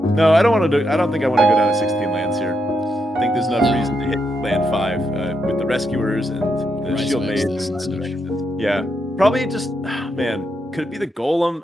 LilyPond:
<<
  \new Staff \with { instrumentName = "Upright piano" } { \time 4/4 \key des \major \tempo 4 = 65 r4. <c'' ees'' aes''>2 ges''8 | <aes' f''>4 <aes' ees''>4 <f' aes' des''>4 <aes' ees''>4 | \key fis \major <fis' cis''>4 <cis' ais'>8 <b gis'>8 <cis' ais'>4 <cis' ais'>4 | }
  \new Staff \with { instrumentName = "Upright piano" } { \clef bass \time 4/4 \key des \major aes,8 c'8 ees'8 c'8 ees'8 c'8 ees'8 c'8 | des,8 des8 f8 des8 f8 des8 f8 des8 | \key fis \major fis,8 cis4. cis2 | }
>>